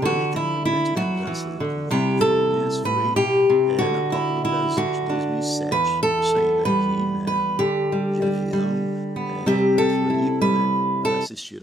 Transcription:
0.02 0.96 D3 medium
0.02 0.35 F#4 loud
0.36 0.64 E4 medium
0.65 0.96 E4 medium
0.96 1.27 F#3 medium
0.96 1.90 F#4 medium
1.27 1.58 E3 medium
1.60 1.91 D3 medium
1.91 2.84 C3 medium
1.91 3.75 G3 soft
1.91 3.76 E4 medium
1.91 2.20 G4 loud
2.21 2.84 A4 loud
2.85 3.16 A2 medium
2.85 3.16 B4 medium
3.16 3.48 B2 medium
3.16 3.79 G4 medium
3.50 3.80 C3 medium
3.79 4.75 D3 medium
3.79 4.74 F#4 loud
4.12 4.43 E4 medium
4.45 4.75 E4 medium
4.77 5.71 D3 medium
4.77 5.72 F#4 medium
5.10 5.68 D4 soft
5.72 7.60 E2 medium
5.72 6.02 B4 loud
6.03 6.65 A4 loud
6.36 7.58 B3 soft
6.65 7.59 G3 medium
6.65 7.26 B4 medium
7.27 7.59 B4 medium
7.59 9.46 D3 medium
7.59 9.15 G4 medium
7.92 8.21 G3 soft
8.22 8.53 G3 soft
8.53 9.46 G3 medium
9.16 9.46 B3 medium
9.46 11.28 C3 medium
9.46 10.40 G3 soft
9.46 11.28 C4 soft
9.46 10.09 G4 loud
9.78 10.40 A4 loud
10.10 11.28 E4 soft
10.41 11.28 G3 medium
10.41 11.04 B4 loud
11.05 11.28 A4 loud

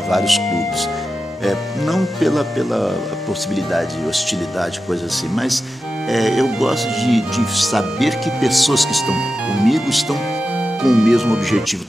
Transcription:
0.01 0.70 G#2 medium
0.01 0.67 G#2 medium
0.01 0.37 C5 medium
0.01 1.07 F5 loud
0.36 0.69 A#4 medium
0.70 1.40 D#2 medium
0.70 1.38 D#2 medium
0.70 1.22 C4 soft
0.70 1.23 D#4 soft
0.70 1.04 G#4 medium
0.70 1.23 G#4 soft
1.05 1.40 C5 medium
1.05 1.41 D#5 medium
1.40 2.12 A#2 medium
1.40 2.10 A#2 medium
1.40 2.10 A#3 soft
1.40 2.10 D#4 soft
1.40 2.10 G4 soft
1.40 2.11 A#4 medium
1.40 1.79 D5 medium
1.77 2.15 C5 medium
2.13 2.88 A#2 medium
2.13 2.83 A#2 soft
2.13 2.83 A#3 soft
2.13 2.85 F4 medium
2.13 2.83 F4 soft
2.13 2.84 G#4 soft
2.13 2.61 D5 medium
2.86 3.60 D#3 medium
2.86 3.57 D#3 soft
2.86 5.41 G4 medium
2.86 3.63 D5 medium
3.61 4.33 A#2 soft
3.61 4.31 A#2 soft
3.61 4.14 A#3 soft
3.61 4.14 D#4 soft
3.61 4.15 G4 soft
3.61 5.09 D#5 medium
4.35 5.10 G2 medium
4.35 5.05 G2 soft
5.09 5.81 C3 soft
5.09 5.78 C3 soft
5.09 5.62 A#3 soft
5.09 5.62 D#4 soft
5.09 5.62 G4 soft
5.81 6.15 D#3 medium
5.81 6.14 D#3 soft
5.81 6.56 G4 medium
5.81 6.55 G5 medium
6.18 6.53 C3 medium
6.18 6.51 C3 medium
6.53 6.91 A#2 medium
6.53 6.87 A#2 soft
6.53 6.89 A#4 medium
6.53 7.25 F5 medium
6.90 7.25 G#2 medium
6.90 7.23 G#2 soft
6.90 7.27 G#4 medium
7.25 7.63 G2 medium
7.25 7.58 G2 medium
7.25 7.52 A#3 soft
7.25 8.29 D#4 soft
7.25 7.63 G4 medium
7.25 8.29 A#4 soft
7.25 7.98 D#5 medium
7.62 7.99 G#2 medium
7.62 7.94 G#2 soft
7.62 7.98 A#4 medium
7.97 8.34 A#2 medium
7.97 8.29 A#2 medium
7.97 8.32 C5 medium
7.97 8.67 G5 medium
8.32 8.67 C3 medium
8.32 8.64 C3 soft
8.32 8.38 C5 medium
8.37 8.67 A#4 medium
8.67 9.02 D3 medium
8.67 9.00 D3 medium
8.67 10.05 A#3 soft
8.67 10.06 F4 soft
8.67 9.39 G4 medium
8.67 10.06 A#4 soft
8.67 9.40 A#5 loud
9.03 9.38 C3 medium
9.03 9.35 C3 medium
9.38 9.73 A#2 medium
9.38 9.71 A#2 medium
9.38 10.10 F4 medium
9.38 9.58 G#5 medium
9.57 9.73 G5 medium
9.73 10.06 D3 medium
9.73 10.09 D3 medium
9.73 10.10 F5 medium
10.09 10.44 D#3 medium
10.09 10.41 D#3 medium
10.09 10.41 A#3 soft
10.09 11.47 D#4 soft
10.09 11.47 A#4 soft
10.09 10.43 C5 medium
10.09 10.80 G5 medium
10.43 10.79 F3 medium
10.43 10.76 F3 medium
10.43 10.78 A#4 medium
10.43 10.48 C5 medium
10.79 11.11 G3 medium
10.79 11.14 G3 medium
10.79 11.14 G4 medium
10.79 11.49 D#5 medium
11.14 11.46 D3 soft
11.14 11.51 D3 medium
11.14 11.49 A#4 medium
11.49 11.67 A#2 medium
11.49 11.67 A#2 soft
11.49 11.67 A#4 medium
11.49 11.58 D5 medium
11.56 11.65 C5 medium

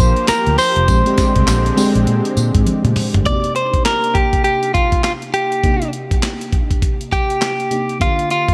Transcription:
0.00 0.12 A#1 loud
0.00 0.86 F3 medium
0.00 0.86 A#3 medium
0.00 0.90 A#3 medium
0.00 0.88 D4 medium
0.00 0.90 F4 medium
0.00 0.19 G4 medium
0.00 3.22 G4 medium
0.00 0.91 A#4 loud
0.00 0.28 C5 loud
0.16 closed hi-hat medium
0.28 0.58 A#4 loud
0.28 muted fingered electric bass stroke soft
0.28 snare loud
0.28 clap medium
0.28 closed hi-hat medium
0.28 tambourine medium
0.46 0.55 D2 medium
0.46 closed hi-hat medium
0.58 2.62 C5 medium
0.58 open hi-hat medium
0.58 tambourine medium
0.76 0.85 F1 medium
0.76 closed hi-hat medium
0.88 1.01 A#1 loud
0.88 3.24 D3 medium
0.88 0.99 G#3 medium
0.88 3.24 G#3 medium
0.88 0.99 C4 medium
0.88 3.24 C4 medium
0.88 1.00 D4 medium
0.88 1.00 G4 medium
0.88 kick loud
0.88 closed hi-hat medium
0.88 tambourine medium
1.06 1.51 G#3 medium
1.06 1.51 C4 medium
1.06 1.51 D4 medium
1.06 1.51 G4 medium
1.06 closed hi-hat medium
1.18 kick loud
1.18 snare medium
1.18 closed hi-hat medium
1.18 tambourine medium
1.36 1.44 C2 medium
1.36 kick medium
1.36 closed hi-hat medium
1.47 1.69 A#1 medium
1.47 snare loud
1.47 clap medium
1.47 closed hi-hat medium
1.47 tambourine medium
1.66 closed hi-hat medium
1.77 2.56 G#3 loud
1.77 2.56 C4 medium
1.77 2.56 D4 medium
1.77 2.56 G4 loud
1.77 open hi-hat medium
1.77 tambourine medium
1.95 2.04 A#1 loud
1.95 closed hi-hat medium
2.07 2.20 A#2 medium
2.07 closed hi-hat medium
2.25 closed hi-hat medium
2.37 2.50 A#2 loud
2.37 closed hi-hat medium
2.37 tambourine medium
2.54 2.63 G#2 medium
2.54 kick medium
2.54 closed hi-hat medium
2.66 closed hi-hat medium
2.66 high tom medium
2.84 2.93 A#2 loud
2.84 closed hi-hat medium
2.84 mid tom medium
2.96 mid tom medium
2.96 open hi-hat medium
3.14 3.23 G1 medium
3.14 closed hi-hat soft
3.14 floor tom loud
3.25 5.59 C3 medium
3.25 5.59 A#3 medium
3.25 5.60 D4 medium
3.25 5.60 D#4 medium
3.25 3.34 F#4 medium
3.25 3.54 D5 loud
3.25 kick loud
3.25 closed hi-hat medium
3.34 5.63 G4 medium
3.44 closed hi-hat medium
3.56 3.85 C5 medium
3.56 closed hi-hat medium
3.74 kick medium
3.74 closed hi-hat medium
3.85 4.16 A#4 medium
3.85 snare loud
3.85 clap medium
3.85 closed hi-hat medium
4.04 closed hi-hat medium
4.15 4.43 G4 medium
4.15 kick loud
4.15 closed hi-hat medium
4.33 kick medium
4.33 closed hi-hat medium
4.44 4.74 G4 medium
4.44 closed hi-hat medium
4.63 closed hi-hat medium
4.74 5.03 F4 medium
4.74 kick medium
4.74 closed hi-hat medium
4.92 kick medium
4.92 closed hi-hat medium
5.04 5.12 F4 medium
5.04 snare medium
5.04 clap medium
5.04 closed hi-hat medium
5.22 closed hi-hat soft
5.34 5.89 G4 medium
5.34 closed hi-hat medium
5.52 closed hi-hat soft
5.63 7.67 C3 medium
5.63 7.68 A#3 medium
5.63 7.68 D4 medium
5.63 7.68 D#4 medium
5.63 7.68 G4 medium
5.63 kick loud
5.63 closed hi-hat medium
5.82 closed hi-hat medium
5.93 closed hi-hat medium
6.11 kick medium
6.11 closed hi-hat medium
6.23 snare loud
6.23 clap medium
6.23 closed hi-hat medium
6.41 closed hi-hat medium
6.53 kick medium
6.53 closed hi-hat medium
6.71 kick medium
6.71 closed hi-hat soft
6.82 kick medium
6.82 closed hi-hat medium
7.01 closed hi-hat medium
7.12 7.97 G4 medium
7.12 kick medium
7.12 closed hi-hat medium
7.30 closed hi-hat medium
7.42 snare loud
7.42 clap medium
7.42 closed hi-hat medium
7.60 closed hi-hat soft
7.71 8.01 C3 soft
7.71 7.99 A#3 soft
7.71 7.99 D4 soft
7.71 8.01 D#4 soft
7.71 8.00 G4 soft
7.71 closed hi-hat medium
7.89 closed hi-hat soft
7.99 8.53 D3 medium
7.99 8.53 A#3 medium
7.99 8.53 D4 medium
7.99 8.53 F4 medium
7.99 8.30 F4 medium
7.99 8.53 G4 medium
7.99 kick loud
7.99 closed hi-hat medium
8.19 closed hi-hat medium
8.30 8.53 F4 medium
8.30 closed hi-hat medium
8.48 kick medium
8.48 closed hi-hat medium

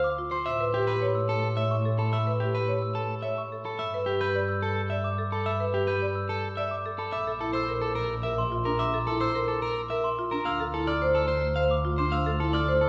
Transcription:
0.00 0.31 D2 soft
0.04 0.22 D6 medium
0.19 0.36 F4 medium
0.31 0.50 C5 medium
0.31 0.50 C6 medium
0.46 3.64 A2 medium
0.46 0.64 E5 medium
0.46 0.64 E6 medium
0.60 0.78 B4 medium
0.74 0.92 G4 medium
0.87 1.06 B4 medium
1.02 1.20 C#5 medium
1.15 1.33 E6 medium
1.29 1.47 A4 medium
1.57 1.75 C#5 medium
1.57 1.75 E5 medium
1.71 1.89 C#6 medium
1.85 2.03 A4 medium
1.99 2.17 A4 soft
1.99 2.17 B5 medium
2.13 2.31 E5 medium
2.13 2.31 E6 medium
2.27 2.45 B4 soft
2.40 2.58 G4 soft
2.40 2.59 G4 medium
2.55 2.73 B4 medium
2.68 2.86 C#5 soft
2.82 3.00 E6 soft
2.95 3.14 A4 medium
3.22 3.42 C#5 soft
3.22 3.41 E5 soft
3.38 3.56 C#6 medium
3.52 3.70 A4 soft
3.65 3.84 A4 soft
3.65 3.84 B5 soft
3.79 6.98 G2 medium
3.79 3.97 E5 medium
3.79 3.98 E6 medium
3.94 4.12 B4 medium
4.06 4.25 G4 medium
4.21 4.39 B4 medium
4.21 4.39 G6 medium
4.35 4.53 D5 soft
4.49 4.67 E6 medium
4.62 4.81 A4 medium
4.90 5.09 D5 soft
4.90 5.08 E5 soft
5.04 5.23 D6 medium
5.18 5.36 A4 medium
5.32 5.50 A4 medium
5.32 5.50 B5 medium
5.46 5.64 E5 medium
5.46 5.64 E6 medium
5.60 5.78 B4 medium
5.74 5.92 G4 medium
5.87 6.06 B4 medium
5.87 6.06 G6 medium
6.02 6.20 D5 medium
6.15 6.34 E6 medium
6.29 6.47 A4 medium
6.57 6.76 D5 medium
6.57 6.75 E5 medium
6.71 6.89 D6 medium
6.86 7.03 A4 medium
6.99 7.17 A4 medium
6.99 7.17 B5 medium
7.12 10.31 A#1 medium
7.12 7.31 E5 medium
7.12 7.31 D6 medium
7.27 7.45 A4 medium
7.41 7.59 E4 medium
7.41 7.53 A4 medium
7.53 7.72 C5 medium
7.53 7.73 E6 medium
7.69 7.87 A#4 medium
7.81 7.95 A4 medium
7.81 8.00 D6 medium
7.95 8.14 A#4 medium
8.23 8.42 A#4 medium
8.23 8.42 E5 medium
8.38 8.56 C6 medium
8.52 8.70 F4 medium
8.65 8.84 D4 medium
8.65 8.84 A#4 medium
8.65 8.84 A#5 medium
8.79 8.97 E5 medium
8.79 8.98 D6 medium
8.94 9.12 A4 medium
9.07 9.26 E4 medium
9.07 9.20 A4 medium
9.21 9.39 C5 medium
9.21 9.39 E6 medium
9.35 9.53 A#4 medium
9.48 9.62 A4 medium
9.48 9.67 D6 medium
9.62 9.81 A#4 medium
9.90 10.09 A#4 medium
9.90 10.08 E5 medium
10.04 10.22 C6 medium
10.19 10.37 F4 medium
10.31 10.50 D4 medium
10.31 10.50 A#4 medium
10.31 10.50 A#5 medium
10.45 12.89 D2 medium
10.45 10.64 F5 medium
10.45 10.64 E6 medium
10.60 10.78 A4 medium
10.74 10.92 E4 medium
10.74 10.92 A4 medium
10.87 11.06 D5 medium
10.87 11.06 F6 medium
11.02 11.20 C5 medium
11.15 11.27 A4 medium
11.15 11.34 E6 medium
11.28 11.47 C5 medium
11.56 11.75 C5 medium
11.56 11.75 F5 medium
11.71 11.89 D6 medium
11.85 12.03 F4 medium
11.98 12.17 D4 medium
11.98 12.17 C5 medium
11.98 12.17 C6 medium
12.12 12.31 F5 medium
12.12 12.31 E6 medium
12.26 12.45 A4 medium
12.40 12.59 E4 medium
12.40 12.58 A4 medium
12.53 12.72 D5 medium
12.53 12.73 F6 medium
12.68 12.86 C5 medium
12.81 12.89 A4 medium
12.81 12.89 E6 medium

